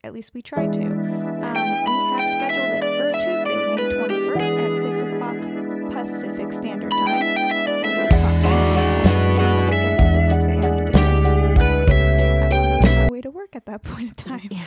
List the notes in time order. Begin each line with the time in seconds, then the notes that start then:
0.55 E3 G#3 B3 D4 E4 D5 E5
1.56 G5
1.87 B5
2.19 G5
2.50 E5
2.82 D5
3.14 E5
3.46 D5
3.78 B4
4.10 G4
4.34 E3 G#3 B3 D4 E4 G#4 D5 F#5
4.40 G#4
6.92 B5
7.07 G5
7.22 E5
7.36 G5
7.51 E5
7.68 D5
7.82 A3 B3 E5
7.87 C4 D4
7.93 E4 F4
7.98 G4 A4
8.04 B4 C5
8.10 E2 G#3 D4 E4 G#4 D5 F#5, kick, crash
8.41 F#4 G#4 D5 F#5, closed hi-hat
8.45 D5
8.73 G#4 D5 F#5, closed hi-hat
8.77 F#4 D5
9.04 F#2 F#4 G#4 D5 F#5, snare, closed hi-hat
9.08 B4
9.36 F#4 G#4 B4 D5 F#5, closed hi-hat
9.67 G#4 D5 G#5, closed hi-hat
9.72 E5
9.98 E2 G#4 D5 F#5, kick, closed hi-hat
10.30 G#4 D5 F#5, closed hi-hat
10.62 G#4 D5 F#5, closed hi-hat
10.93 D2 G#4 D5 F#5, snare, closed hi-hat
10.98 G4
11.24 G#4 D5 F#5, closed hi-hat
11.56 G#4 D5 F#5, kick, closed hi-hat
11.61 B4
11.87 C#2 A3 B3 C#4 G4 B4 C#5 E5, kick, closed hi-hat
12.18 G4 B4 C#5, closed hi-hat
12.50 G4 B4 C#5 G5, closed hi-hat
12.80 B1 G4 B4 C#5, snare, closed hi-hat
12.86 E5